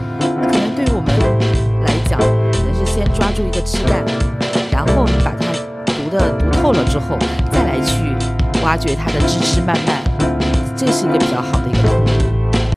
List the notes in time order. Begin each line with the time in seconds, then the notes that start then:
Already playing: D3 C4 E4 F4
0.19 D3 C4 E4 F4, closed hi-hat
0.36 D3 C4
0.41 E4 F4
0.53 snare, closed hi-hat
0.86 kick, closed hi-hat
1.06 A1, snare
1.17 A3 E4, kick, closed hi-hat
1.22 G4 C5
1.40 snare
1.54 kick, closed hi-hat
1.87 snare, closed hi-hat
2.06 kick
2.19 A1 A3 E4 G4 C5, closed hi-hat
2.53 E1, closed hi-hat
2.86 closed hi-hat
3.06 kick
3.21 snare, closed hi-hat
3.53 closed hi-hat
3.74 snare
3.84 C3 A#3 E4, kick, closed hi-hat
3.89 A4 D5
4.07 snare
4.20 kick, closed hi-hat
4.41 snare
4.53 snare, closed hi-hat
4.72 kick
4.85 C2 C3 A#3 E4 A4 D5, closed hi-hat
5.06 snare
5.20 kick, closed hi-hat
5.41 snare
5.54 closed hi-hat
5.87 snare, closed hi-hat
6.19 C3 A#3 E4 A4 D5, kick, closed hi-hat
6.40 D2
6.51 D3 C4, kick, closed hi-hat
6.55 E4 F4
6.73 snare
6.87 kick, closed hi-hat
7.21 snare, closed hi-hat
7.39 kick
7.52 D2 D3 C4 E4 F4, closed hi-hat
7.87 A1, closed hi-hat
8.20 closed hi-hat
8.39 kick
8.54 snare, closed hi-hat
8.88 closed hi-hat
9.07 snare
9.17 D3 C4, kick, closed hi-hat
9.22 E4 F4
9.40 snare
9.53 kick, closed hi-hat
9.74 snare
9.87 snare, closed hi-hat
10.06 kick
10.19 D2 D3 C4 E4 F4, closed hi-hat
10.40 snare
10.54 kick, closed hi-hat
10.85 D3 C4 E4 F4, closed hi-hat
11.03 D3 C4
11.08 E4 F4
11.20 snare, closed hi-hat
11.54 kick, closed hi-hat
11.73 A1, snare
11.84 A3 E4, kick, closed hi-hat
11.88 G4 C5
12.06 snare
12.20 kick, closed hi-hat
12.53 snare, closed hi-hat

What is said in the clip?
那可能对于我们来讲，可能是先抓住一个枝干，然后你把它读的读透了之后，再来去挖掘它的枝枝蔓蔓，这是一个比较好的一个通路，